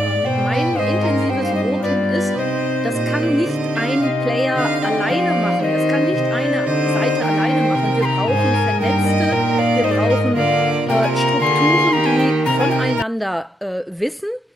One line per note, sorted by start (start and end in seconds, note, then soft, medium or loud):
0.00 0.20 G#2 medium
0.00 0.24 G#2 medium
0.00 0.26 D5 medium
0.00 0.27 D5 medium
0.00 0.72 D5 medium
0.24 0.76 B2 medium
0.24 0.73 B2 medium
0.24 0.50 C5 medium
0.24 0.77 G5 medium
0.51 0.75 B4 medium
0.71 1.25 G#3 medium
0.71 1.23 C4 medium
0.71 1.25 D#4 soft
0.75 1.28 G#2 medium
0.75 1.25 G#2 medium
0.75 1.27 C5 medium
0.75 1.02 C5 medium
0.75 1.31 D#5 medium
0.75 0.80 F5 medium
1.02 1.31 A#4 medium
1.25 1.79 C4 soft
1.25 1.80 D#4 medium
1.25 1.80 G4 medium
1.30 1.79 G2 medium
1.30 1.82 G2 medium
1.30 1.83 C5 medium
1.30 1.43 G5 medium
1.44 1.55 F5 medium
1.55 1.61 D#5 medium
1.78 2.34 B3 soft
1.78 2.35 F4 soft
1.78 2.34 G4 medium
1.82 2.34 G2 medium
1.82 2.37 G2 medium
1.82 1.92 B4 medium
1.82 2.37 D5 medium
2.12 2.40 B4 medium
2.33 3.96 C4 soft
2.33 3.97 D#4 soft
2.33 3.97 G4 soft
2.38 2.89 C3 medium
2.38 2.92 C3 medium
2.38 3.45 C5 medium
2.38 2.88 D#5 medium
2.93 3.44 A#2 soft
2.93 3.47 A#2 medium
2.93 3.24 D#5 medium
3.22 3.50 D5 medium
3.48 3.98 D3 soft
3.48 4.01 D3 medium
3.48 3.77 D#5 medium
3.75 4.02 F5 medium
3.98 5.55 C4 soft
3.98 5.56 D#4 soft
3.98 5.57 G4 soft
4.02 4.52 C3 soft
4.02 4.52 C3 medium
4.02 4.78 D#5 medium
4.56 5.05 D3 medium
4.56 5.11 D3 medium
4.56 4.84 F5 medium
4.82 5.11 D#5 medium
4.82 5.08 G5 medium
5.09 5.58 F3 medium
5.09 5.61 F3 medium
5.09 5.63 D5 medium
5.09 5.61 F5 medium
5.57 6.13 D#3 medium
5.57 7.16 C4 medium
5.57 7.17 D#4 soft
5.57 7.18 G4 soft
5.61 6.11 D#3 medium
5.61 6.14 C5 medium
5.61 6.43 D#5 medium
6.14 6.67 C3 medium
6.14 6.64 C3 medium
6.14 6.69 C5 medium
6.41 6.68 D5 medium
6.67 7.21 D3 medium
6.67 7.18 D3 medium
6.67 7.21 C5 medium
6.67 7.23 D#5 medium
7.17 7.71 A#3 medium
7.17 8.75 D#4 medium
7.17 8.75 A#4 medium
7.22 7.71 D#3 medium
7.22 7.77 D#3 medium
7.22 7.48 A#4 medium
7.22 8.01 G5 loud
7.49 7.76 C5 medium
7.75 8.24 C3 medium
7.75 8.28 C3 medium
7.75 8.03 A#4 medium
8.02 8.28 G4 medium
8.02 8.29 A#5 medium
8.02 8.06 C6 medium
8.28 8.76 G#2 medium
8.28 8.79 G#2 medium
8.28 8.55 C5 medium
8.28 8.80 G#5 loud
8.54 8.79 A#4 medium
8.76 9.79 A#3 medium
8.76 10.31 D#4 medium
8.76 10.32 A#4 medium
8.80 9.28 G2 medium
8.80 9.32 G2 medium
8.80 9.06 A#4 medium
8.80 9.60 G5 loud
9.06 9.34 D#5 medium
9.32 9.80 A#2 medium
9.32 9.84 A#2 medium
9.32 9.60 A#4 medium
9.59 9.86 D5 medium
9.59 9.85 F5 loud
9.84 10.36 G#2 medium
9.84 10.33 G#2 medium
9.84 10.09 C5 medium
9.84 9.93 D#5 loud
9.91 10.00 D5 medium
9.99 10.35 D#5 loud
10.10 10.18 A#4 medium
10.32 11.88 A#3 medium
10.32 11.88 F4 medium
10.32 11.89 A#4 medium
10.32 10.69 F5 loud
10.37 10.85 D3 medium
10.37 10.88 D5 medium
10.89 11.37 C3 medium
10.89 11.41 C3 medium
10.89 11.43 A#4 medium
10.89 11.01 G5 loud
11.03 11.09 G#5 medium
11.15 11.40 A#5 loud
11.41 11.90 D3 medium
11.41 11.93 D3 medium
11.41 11.94 G#4 medium
11.41 11.94 C6 loud
11.90 12.42 A#3 medium
11.90 13.02 D#4 medium
11.90 13.02 A#4 medium
11.90 12.07 A#5 loud
11.94 12.48 D#3 medium
11.94 12.42 D#3 medium
11.94 12.45 G4 medium
12.06 12.18 G#5 loud
12.19 12.25 G5 loud
12.46 12.95 C3 medium
12.46 12.98 C3 medium
12.46 13.02 A#4 medium
12.46 12.59 A#5 loud
12.59 12.70 G#5 medium
12.71 12.77 G5 loud
12.97 13.02 A#2 medium
12.97 13.02 A#5 loud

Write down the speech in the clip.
Ähm, mein intensives Votum ist, das kann nicht ein Player alleine machen, das kann nicht eine Seite alleine machen. Wir brauchen vernetzte, wir brauchen äh, Strukturen, die voneinander äh, wissen